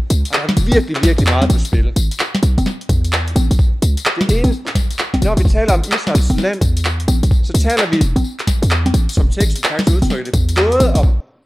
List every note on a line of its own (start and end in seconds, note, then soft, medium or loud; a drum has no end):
0.10 0.23 C#2 medium
0.10 closed hi-hat loud
0.10 tambourine medium
0.25 closed hi-hat medium
0.25 tambourine soft
0.34 clap loud
0.34 tambourine soft
0.49 snare medium
0.49 closed hi-hat soft
0.57 0.70 E1 medium
0.57 closed hi-hat medium
0.57 tambourine medium
0.72 0.79 A1 loud
0.72 closed hi-hat medium
0.72 tambourine soft
0.72 high conga medium
0.80 tambourine soft
0.95 clap medium
0.95 closed hi-hat soft
1.03 kick loud
1.03 snare medium
1.03 closed hi-hat loud
1.03 tambourine medium
1.18 1.48 E2 medium
1.18 closed hi-hat medium
1.18 tambourine soft
1.27 clap loud
1.27 tambourine soft
1.42 snare medium
1.42 closed hi-hat soft
1.42 high conga medium
1.50 1.63 A1 loud
1.50 closed hi-hat loud
1.50 tambourine medium
1.65 closed hi-hat medium
1.65 tambourine soft
1.73 1.86 E1 loud
1.73 kick loud
1.73 tambourine soft
1.96 2.09 G#1 medium
1.96 closed hi-hat loud
1.96 tambourine medium
2.11 closed hi-hat medium
2.11 tambourine soft
2.19 clap loud
2.19 tambourine soft
2.35 snare medium
2.35 closed hi-hat soft
2.43 2.56 B1 loud
2.43 closed hi-hat medium
2.43 tambourine medium
2.58 2.65 E1 loud
2.58 closed hi-hat medium
2.58 tambourine soft
2.58 high conga medium
2.66 snare medium
2.66 tambourine soft
2.81 closed hi-hat soft
2.89 3.34 E2 medium
2.89 kick loud
2.89 closed hi-hat loud
2.89 tambourine medium
3.04 closed hi-hat medium
3.04 tambourine soft
3.13 clap loud
3.13 tambourine soft
3.28 closed hi-hat soft
3.36 3.49 A1 loud
3.36 closed hi-hat medium
3.36 tambourine medium
3.36 high conga medium
3.51 3.58 A1 medium
3.51 closed hi-hat medium
3.51 tambourine soft
3.59 kick loud
3.59 tambourine soft
3.82 3.95 C#2 medium
3.82 closed hi-hat loud
3.82 tambourine medium
3.97 closed hi-hat medium
3.97 tambourine soft
4.06 clap loud
4.21 snare medium
4.21 closed hi-hat soft
4.29 4.42 E1 medium
4.29 closed hi-hat medium
4.29 tambourine medium
4.44 4.51 A1 loud
4.44 closed hi-hat medium
4.44 tambourine soft
4.44 high conga medium
4.52 tambourine soft
4.67 clap medium
4.67 closed hi-hat soft
4.75 kick loud
4.75 snare medium
4.75 closed hi-hat loud
4.75 tambourine medium
4.91 closed hi-hat medium
4.91 tambourine soft
4.99 clap loud
5.14 kick medium
5.14 snare medium
5.14 closed hi-hat soft
5.14 high conga medium
5.22 5.35 E1 medium
5.22 closed hi-hat medium
5.22 tambourine medium
5.37 5.44 A1 loud
5.37 closed hi-hat medium
5.37 tambourine soft
5.45 5.58 E1 loud
5.45 kick loud
5.45 tambourine soft
5.68 5.81 G#1 medium
5.68 closed hi-hat loud
5.68 tambourine medium
5.84 closed hi-hat medium
5.84 tambourine soft
5.92 clap loud
5.92 tambourine soft
6.07 snare medium
6.07 closed hi-hat soft
6.15 6.28 B1 medium
6.15 closed hi-hat medium
6.15 tambourine medium
6.30 6.37 E1 loud
6.30 closed hi-hat medium
6.30 tambourine soft
6.30 high conga medium
6.38 snare medium
6.38 tambourine soft
6.53 closed hi-hat soft
6.61 7.06 E2 medium
6.61 kick loud
6.61 closed hi-hat loud
6.61 tambourine medium
6.77 closed hi-hat medium
6.77 tambourine soft
6.85 clap loud
6.85 tambourine soft
7.00 closed hi-hat medium
7.08 7.21 A1 loud
7.08 closed hi-hat medium
7.08 tambourine medium
7.08 high conga medium
7.23 7.30 A1 medium
7.23 closed hi-hat medium
7.23 tambourine soft
7.31 kick loud
7.31 tambourine soft
7.54 7.68 C#2 medium
7.54 closed hi-hat loud
7.54 tambourine medium
7.70 closed hi-hat medium
7.70 tambourine soft
7.78 clap loud
7.78 tambourine soft
7.93 snare medium
7.93 closed hi-hat soft
8.01 8.14 E1 medium
8.01 closed hi-hat medium
8.01 tambourine medium
8.16 8.23 A1 loud
8.16 closed hi-hat medium
8.16 tambourine soft
8.16 high conga medium
8.24 tambourine soft
8.39 clap medium
8.39 closed hi-hat soft
8.47 kick loud
8.47 snare medium
8.47 closed hi-hat loud
8.47 tambourine medium
8.62 8.92 E2 medium
8.62 closed hi-hat medium
8.62 tambourine soft
8.71 clap loud
8.71 tambourine soft
8.86 snare medium
8.86 closed hi-hat medium
8.86 high conga medium
8.94 9.07 A1 loud
8.94 closed hi-hat loud
8.94 tambourine medium
9.09 closed hi-hat medium
9.09 tambourine soft
9.17 9.30 E1 loud
9.17 kick loud
9.17 tambourine soft
9.40 9.54 G#1 medium
9.40 closed hi-hat loud
9.40 tambourine medium
9.56 closed hi-hat medium
9.56 tambourine soft
9.64 clap loud
9.64 tambourine soft
9.79 snare medium
9.79 closed hi-hat soft
9.87 10.00 B1 loud
9.87 closed hi-hat medium
9.87 tambourine medium
10.02 10.09 E1 loud
10.02 closed hi-hat medium
10.02 tambourine soft
10.02 high conga medium
10.10 snare medium
10.10 tambourine soft
10.25 closed hi-hat soft
10.34 10.78 E2 medium
10.34 kick loud
10.34 closed hi-hat loud
10.34 tambourine medium
10.49 closed hi-hat medium
10.49 tambourine soft
10.57 clap loud
10.57 tambourine soft
10.72 closed hi-hat medium
10.80 10.93 A1 loud
10.80 closed hi-hat loud
10.80 tambourine medium
10.80 high conga medium
10.95 11.02 A1 medium
10.95 closed hi-hat medium
10.95 tambourine soft
11.03 kick loud
11.03 tambourine soft